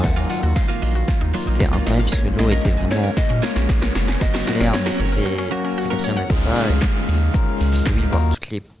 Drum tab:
CC |----------------|----------------|----------------|x---------------|
HH |x-o-x-o-x-o-x-o-|x-o-x-o-x-o-x-o-|x-o-x-o---------|x-o-x-o-x-o-x-o-|
SH |----------------|----------------|xxxxxxxx--------|xxxxxxxxxxxxxxxx|
CP |----------------|----------------|----------------|----x-------x---|
SD |o---o---o---o-o-|o-o-o-o-o-oooooo|oooooo----------|----o-------o---|
BD |o---o---o---o---|o---o---o---o---|o---------------|o---o---o---o---|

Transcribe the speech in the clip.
euh, c'était incroyable puisque l'eau était vraiment claire, mais c'était c'était comme s'il n'y en avait pas. Et, et oui, voir toutes les,